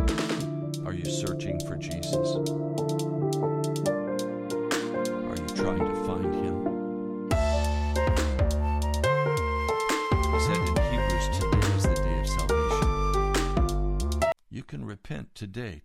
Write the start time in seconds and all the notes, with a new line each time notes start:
Already playing: D3 E3 A3 E4 A4 D5 E5
0.09 snare, closed hi-hat
0.19 snare, open hi-hat
0.30 snare
0.38 D3 F3 D4 E4 E5, closed hi-hat
0.43 F4
0.62 D5
0.74 closed hi-hat
1.02 D3 D4 E4 C5, closed hi-hat
1.08 F4
1.27 closed hi-hat
1.48 D5
1.60 closed hi-hat
1.91 closed hi-hat
2.03 closed hi-hat
2.10 D3 D4 E4 C5, closed hi-hat
2.16 F4
2.35 A#4
2.43 D3 D4 E4, closed hi-hat
2.49 F4
2.78 A4, closed hi-hat
2.86 D3 D4 E4, closed hi-hat
2.92 F4
2.99 closed hi-hat
3.18 D3 D4 E4 G4
3.24 G4
3.33 closed hi-hat
3.43 A4
3.64 closed hi-hat
3.76 closed hi-hat
3.83 A#2 G3 D4 F4 D5, closed hi-hat
3.89 A#4
4.07 C5
4.19 closed hi-hat
4.48 G3 D4 F4 A#4, closed hi-hat
4.53 A#4
4.72 snare, clap, closed hi-hat
4.94 C5
5.05 closed hi-hat
5.37 closed hi-hat
5.49 closed hi-hat
5.56 G3 D4 F4 A#4
5.61 A#4
5.80 A4
5.89 G3 D4 F4
5.94 A#3
6.23 G4
6.32 G3 D4 F4
6.37 A#4
6.63 G3 D4 F4
6.69 A#4
7.31 D2 E5 A5, kick, closed hi-hat, crash
7.52 D5
7.64 closed hi-hat
7.96 C5 A#5, closed hi-hat
8.07 D2, kick
8.17 snare, clap, closed hi-hat
8.29 C2
8.39 D2 D5, kick
8.51 closed hi-hat
8.61 A5
8.82 A#5, closed hi-hat
8.94 closed hi-hat
9.04 D3 C5 C6, closed hi-hat
9.26 A#4
9.37 D2, closed hi-hat
9.69 A4, closed hi-hat
9.80 closed hi-hat
9.90 snare, clap, closed hi-hat
10.12 D2 G4, kick
10.23 closed hi-hat
10.33 A4
10.45 F3
10.55 closed hi-hat
10.61 D2
10.67 closed hi-hat
10.76 G1 D5 A#5, kick, closed hi-hat
10.98 C5
11.10 closed hi-hat
11.31 G2
11.41 G1 A#4 C6, closed hi-hat
11.53 G2, kick
11.63 snare, clap, closed hi-hat
11.84 G1 C5, kick
11.96 closed hi-hat
12.06 A#5
12.27 C6, closed hi-hat
12.39 closed hi-hat
12.49 D2 A#4 D6, closed hi-hat
12.66 G1
12.71 A4
12.82 G1, kick, closed hi-hat
13.14 G4, closed hi-hat
13.35 F1, snare, clap, closed hi-hat
13.47 G1
13.57 G1 F4, kick
13.69 closed hi-hat
14.00 D2, closed hi-hat
14.12 closed hi-hat
14.22 E5 A#5, closed hi-hat